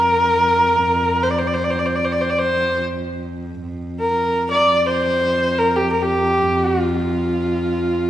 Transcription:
Already playing: cello F2, horsehead fiddle A#4
1.23 horsehead fiddle C5
1.30 horsehead fiddle D5
1.38 horsehead fiddle C5
1.47 horsehead fiddle D5
1.53 horsehead fiddle C5
1.64 horsehead fiddle D5
1.71 horsehead fiddle C5
1.79 horsehead fiddle D5
1.86 horsehead fiddle C5
1.95 horsehead fiddle D5
2.04 horsehead fiddle C5
2.12 horsehead fiddle D5
2.21 horsehead fiddle C5
2.30 horsehead fiddle D5
2.38 horsehead fiddle C5
3.62 cello F2
4.00 horsehead fiddle A#4
4.51 horsehead fiddle D5
4.79 horsehead fiddle D5
4.86 horsehead fiddle C5
5.58 horsehead fiddle A#4
5.76 horsehead fiddle G4
5.92 horsehead fiddle A#4
6.02 horsehead fiddle G4
6.66 horsehead fiddle F4

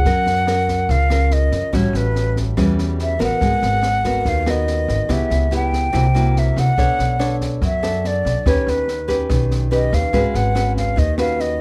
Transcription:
Already playing: flute F#5
0.05 upright bass F#2, nylon-string guitar F#3 C#4 A#4, kick, snare
0.26 upright bass F#2, snare
0.47 nylon-string guitar C#4 A#4, cross-stick, snare
0.68 kick, snare
0.89 upright bass C#2, nylon-string guitar C#3, flute F5, kick, snare
1.10 nylon-string guitar C#4 F4 A#4, cross-stick, snare
1.31 flute D#5, snare
1.52 upright bass F#2, kick, snare
1.73 upright bass A1, nylon-string guitar A2 G3 C#4 F#4, flute C#5, kick, cross-stick, snare
1.93 upright bass A1, flute B4, snare
2.15 snare
2.36 kick, snare
2.57 upright bass E2, nylon-string guitar E3 G3 C#4 F#4, kick, cross-stick, snare
2.78 snare
2.99 flute E5, snare
3.19 upright bass A1, nylon-string guitar B3 F#4 A#4, flute F#5, kick, cross-stick, snare
3.41 upright bass G#1, nylon-string guitar G#3, kick, snare
3.62 upright bass G#1, snare
3.83 cross-stick, snare
4.04 nylon-string guitar B3 F#4 A#4, kick, snare
4.25 upright bass D#2, nylon-string guitar D#3, flute F5, kick, snare
4.46 nylon-string guitar B3 F#4 A#4, flute D#5, cross-stick, snare
4.67 snare
4.88 upright bass G#1, kick, snare
5.09 upright bass C#2, nylon-string guitar C#3 B3 E4 G4, kick, cross-stick, snare
5.13 flute E5
5.30 upright bass C#2, snare
5.51 nylon-string guitar B3 E4 G4, snare
5.56 flute G5
5.73 kick, snare
5.92 upright bass C2, nylon-string guitar C3 A#3 E4 F#4, kick, cross-stick, snare
6.15 nylon-string guitar A#3 E4 F#4, snare
6.36 flute E5, snare
6.56 upright bass C2, flute F#5, kick, cross-stick, snare
6.78 upright bass B1, nylon-string guitar B3 D4 A4 C#5, kick, snare
6.99 upright bass B1, snare
7.19 nylon-string guitar D4 A4 C#5, cross-stick, snare
7.41 kick, snare
7.62 upright bass F#2, nylon-string guitar F#3, flute E5, kick, snare
7.83 nylon-string guitar D4 A4, cross-stick, snare
8.04 flute D5, snare
8.25 upright bass B1, kick, snare
8.46 upright bass D#2, nylon-string guitar D#3 C#4 G4 B4, flute C#5, kick, cross-stick, snare
8.67 upright bass D#2, flute B4, snare
8.88 snare
9.08 nylon-string guitar C#4 G4 B4, kick, snare
9.29 upright bass B1, nylon-string guitar D#3, kick, cross-stick, snare
9.51 snare
9.71 nylon-string guitar C#4 G4 B4, flute D#5, snare
9.92 upright bass D#2, flute F5, kick, cross-stick, snare
10.13 upright bass G#1, nylon-string guitar G#3 C#4 F#4 B4, kick, snare
10.34 upright bass G#1, flute F#5, snare
10.55 nylon-string guitar C#4 F#4 B4, cross-stick, snare
10.76 flute F5, kick, snare
10.96 upright bass D#2, nylon-string guitar D#3, flute D#5, kick, snare
11.18 nylon-string guitar C#4 F#4 B4, flute F5, cross-stick, snare
11.40 flute D#5, snare

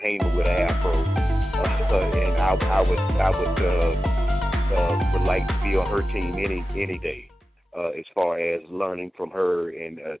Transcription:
0.20 synth arpeggio sound E4, grand piano E5, digital synth lead E5, kick, closed hi-hat, ride, shaker
0.34 shaker
0.44 analog synth bass G1, synth arpeggio sound A4, digital synth lead F5, grand piano F5, open hi-hat, shaker
0.57 analog synth bass G1, synth arpeggio sound E4, closed hi-hat, shaker
0.68 grand piano E5, digital synth lead E5, kick, clap, closed hi-hat, ride, shaker
0.81 synth arpeggio sound A4, shaker
0.93 analog synth bass G1, synth arpeggio sound E4, open hi-hat, shaker
1.06 analog synth bass G2, closed hi-hat, shaker
1.16 synth arpeggio sound A4, digital synth lead G5, grand piano G5, kick, closed hi-hat, ride, shaker
1.29 synth arpeggio sound E4, shaker
1.41 analog synth bass G1, open hi-hat, shaker
1.53 analog synth bass G1, synth arpeggio sound A4, closed hi-hat, shaker
1.64 synth arpeggio sound E4, grand piano E5, digital synth lead E5, kick, clap, closed hi-hat, ride, shaker
1.78 shaker
1.89 analog synth bass G1, synth arpeggio sound A4, open hi-hat, shaker
2.01 analog synth bass G1, synth arpeggio sound E4, closed hi-hat, shaker
2.12 grand piano D5, digital synth lead D5, kick, closed hi-hat, ride, shaker
2.25 synth arpeggio sound A4, shaker
2.37 analog synth bass G1, synth arpeggio sound E4, open hi-hat, shaker
2.49 analog synth bass G1, closed hi-hat, shaker
2.60 synth arpeggio sound A4, digital synth lead C5, grand piano C5, kick, clap, closed hi-hat, ride, shaker
2.73 synth arpeggio sound E4, shaker
2.85 analog synth bass G1, open hi-hat, shaker
2.97 analog synth bass G2, synth arpeggio sound A4, closed hi-hat, shaker
3.09 synth arpeggio sound E4, kick, closed hi-hat, ride, shaker
3.22 shaker
3.32 analog synth bass G1, synth arpeggio sound A4, grand piano D5, digital synth lead D5, open hi-hat, shaker
3.45 analog synth bass G1, synth arpeggio sound E4, closed hi-hat, shaker
3.57 kick, clap, closed hi-hat, ride, shaker
3.70 synth arpeggio sound A4, shaker
3.81 analog synth bass G1, synth arpeggio sound E4, open hi-hat, shaker
3.93 analog synth bass G1, closed hi-hat, shaker
4.04 synth arpeggio sound A#4, grand piano E5, digital synth lead E5, kick, closed hi-hat, ride, shaker
4.18 synth arpeggio sound F4, shaker
4.28 analog synth bass G1, digital synth lead F5, grand piano F5, open hi-hat, shaker
4.41 analog synth bass G1, synth arpeggio sound A#4, closed hi-hat, shaker
4.53 synth arpeggio sound F4, kick, clap, closed hi-hat, ride, shaker
4.66 shaker
4.76 analog synth bass G1, synth arpeggio sound A#4, grand piano A5, digital synth lead A5, open hi-hat, shaker
4.89 analog synth bass G2, synth arpeggio sound F4, closed hi-hat, shaker
5.00 grand piano G5, digital synth lead G5, kick, closed hi-hat, ride, shaker
5.14 synth arpeggio sound A#4, shaker
5.25 analog synth bass F1, synth arpeggio sound F4, open hi-hat, shaker
5.38 analog synth bass G1, closed hi-hat, shaker
5.49 synth arpeggio sound A#4, kick, clap, closed hi-hat, ride, shaker
5.61 synth arpeggio sound F4, shaker
5.73 analog synth bass G1, open hi-hat, shaker
5.85 analog synth bass G1, synth arpeggio sound A#4, closed hi-hat, shaker
5.97 synth arpeggio sound F4, kick, closed hi-hat, ride, shaker
6.10 shaker
6.21 analog synth bass G1, synth arpeggio sound A#4, open hi-hat, shaker
6.33 analog synth bass G1, synth arpeggio sound F4, closed hi-hat, shaker
6.45 kick, clap, closed hi-hat, ride, shaker
6.57 synth arpeggio sound A#4, shaker
6.69 analog synth bass G1, synth arpeggio sound F4, open hi-hat, shaker
6.82 analog synth bass G2, closed hi-hat, shaker
6.93 synth arpeggio sound A#4, kick, closed hi-hat, ride, shaker
7.05 synth arpeggio sound F4, shaker
7.17 analog synth bass F1, open hi-hat, shaker
7.29 analog synth bass G1, synth arpeggio sound A#4, closed hi-hat, shaker
7.41 synth arpeggio sound F4, kick, clap, closed hi-hat, ride, shaker
7.54 shaker
7.65 analog synth bass G1, synth arpeggio sound A#4, open hi-hat, shaker
7.77 analog synth bass G1, synth arpeggio sound F4, closed hi-hat, shaker

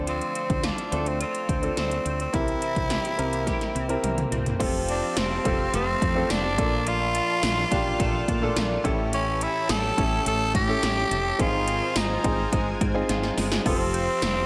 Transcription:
Already playing: fretless electric bass D2, grand piano D3 C4 D4 F4 A4 D5, clean electric guitar A3 C4
0.07 clean electric guitar F3, tenor saxophone C4, closed hi-hat
0.21 closed hi-hat
0.35 clean electric guitar C4, closed hi-hat
0.50 fretless electric bass D2, kick, closed hi-hat
0.63 tenor saxophone D4, clean electric guitar F4, snare, closed hi-hat
0.78 closed hi-hat
0.92 fretless electric bass D2, clean electric guitar A3, grand piano C4 D4 F4 A4, closed hi-hat
1.06 tenor saxophone C4, closed hi-hat
1.20 tenor saxophone C4, clean electric guitar F4, closed hi-hat
1.35 closed hi-hat
1.49 fretless electric bass D2, clean electric guitar C4, kick, closed hi-hat
1.62 grand piano C4 D4 F4 A4, closed hi-hat
1.77 fretless electric bass D2, clean electric guitar A3, tenor saxophone C4, snare, closed hi-hat
1.91 closed hi-hat
2.05 fretless electric bass D2, clean electric guitar C4, closed hi-hat
2.20 tenor saxophone C4, closed hi-hat
2.33 fretless electric bass C2, grand piano C3 C4 E4 G4 A#4, clean electric guitar E3, tenor saxophone E4, kick, closed hi-hat
2.48 closed hi-hat
2.62 clean electric guitar C4, closed hi-hat
2.76 fretless electric bass C2, kick, closed hi-hat
2.90 clean electric guitar G4, snare, closed hi-hat
3.05 closed hi-hat
3.18 fretless electric bass C2, clean electric guitar A#3, grand piano C4 E4 G4 A#4, closed hi-hat
3.33 closed hi-hat
3.47 clean electric guitar G4, kick, snare, closed hi-hat
3.61 snare, closed hi-hat
3.75 fretless electric bass C2, clean electric guitar C4, closed hi-hat
3.89 grand piano C4 E4 G4 A#4, closed hi-hat
4.03 fretless electric bass C2, clean electric guitar A#3, grand piano A#5, closed hi-hat, mid tom
4.18 closed hi-hat, mid tom
4.32 fretless electric bass C2, clean electric guitar C4, closed hi-hat, floor tom
4.46 closed hi-hat, floor tom
4.60 fretless electric bass F1, clean electric guitar F3, grand piano C4 F4 G4 A4, string machine G4 F5 A5, kick, closed hi-hat, crash
4.89 clean electric guitar C4, tenor saxophone D4, closed hi-hat
5.17 fretless electric bass F1, tenor saxophone C4, clean electric guitar G4, snare, closed hi-hat, tambourine
5.44 fretless electric bass F1, grand piano C4 F4 G4 A4, clean electric guitar C4, kick, closed hi-hat
5.73 fretless electric bass F1, clean electric guitar A3, tenor saxophone C4, closed hi-hat
6.02 fretless electric bass F2, clean electric guitar C4, kick, closed hi-hat
6.15 grand piano C4 F4 G4 A4
6.30 fretless electric bass F1, tenor saxophone D4, clean electric guitar G4, snare, closed hi-hat, tambourine
6.58 fretless electric bass A#1, grand piano A#2 A#3 D4 F4 A4, clean electric guitar F3, string machine D5 F5 A5, kick, closed hi-hat
6.86 clean electric guitar F3, tenor saxophone F4, closed hi-hat
7.15 clean electric guitar D4, closed hi-hat
7.43 fretless electric bass A#1, clean electric guitar F4, snare, closed hi-hat, tambourine
7.71 fretless electric bass A#1, grand piano A#2 D4 F4 G4, clean electric guitar D4, kick, closed hi-hat
8.00 fretless electric bass A#1, clean electric guitar A3, kick, closed hi-hat
8.28 fretless electric bass A#2, clean electric guitar D4, kick, closed hi-hat
8.42 grand piano A#2 D4 F4 A4
8.56 fretless electric bass A#1, clean electric guitar F4, snare, closed hi-hat, tambourine
8.84 fretless electric bass A1, grand piano A2 C#4 E4 G4 A4, clean electric guitar E3, string machine G4 C#5 A5, kick, closed hi-hat
9.13 clean electric guitar E3, tenor saxophone C#4, closed hi-hat
9.41 clean electric guitar C#4, tenor saxophone E4, closed hi-hat
9.69 fretless electric bass A1, clean electric guitar G4, tenor saxophone A4, snare, closed hi-hat, tambourine
9.97 fretless electric bass A1, grand piano C#4 E4 G4 A4, clean electric guitar C#4, kick, closed hi-hat
10.26 fretless electric bass A1, clean electric guitar A3, tenor saxophone A4, closed hi-hat
10.54 fretless electric bass A2, clean electric guitar C#4, tenor saxophone G4, kick, closed hi-hat
10.68 grand piano C#4 E4 G4 A4
10.83 fretless electric bass A1, clean electric guitar G4, snare, closed hi-hat, tambourine
11.11 fretless electric bass F1, clean electric guitar A3, closed hi-hat
11.39 fretless electric bass G#1, grand piano G#2 C4 D#4 F4 G#4, clean electric guitar D#3, string machine F4 C5 G#5, tenor saxophone F4, kick, closed hi-hat
11.68 clean electric guitar C4, closed hi-hat
11.96 fretless electric bass G#1, tenor saxophone D#4, clean electric guitar F4, snare, closed hi-hat, tambourine
12.24 fretless electric bass G#1, grand piano C4 D#4 F4 G#4, clean electric guitar C4, kick, closed hi-hat
12.52 fretless electric bass G#1, clean electric guitar G#3, kick, closed hi-hat
12.81 fretless electric bass G#2, clean electric guitar C4, kick, closed hi-hat
12.94 grand piano C4 D#4 F4 G#4
13.09 fretless electric bass G#1, clean electric guitar F4, snare, closed hi-hat
13.23 snare
13.37 fretless electric bass G1, clean electric guitar G#3, snare, open hi-hat
13.52 snare
13.65 fretless electric bass F1, clean electric guitar F3, grand piano C4 F4 G4 A4, tenor saxophone C4, string machine G4 F5 A5, kick, crash
13.94 clean electric guitar C4, closed hi-hat
14.22 fretless electric bass F1, clean electric guitar G4, snare, closed hi-hat, tambourine

